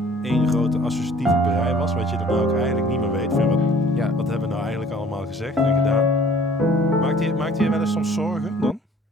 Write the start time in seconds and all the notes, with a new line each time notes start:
Already playing: G#2 G#4
0.29 D#3 B3 D#4
1.25 F2 F5
1.59 D5
2.28 F3 G#3 G4 C5
3.32 C#3 E3 G#3
3.36 G#4 C#5
5.57 C#3 E5
5.91 C#5
6.60 E3 G#3 D#4 B4
6.92 A4
7.60 G#2 G#4
8.62 G#3 B3 D#4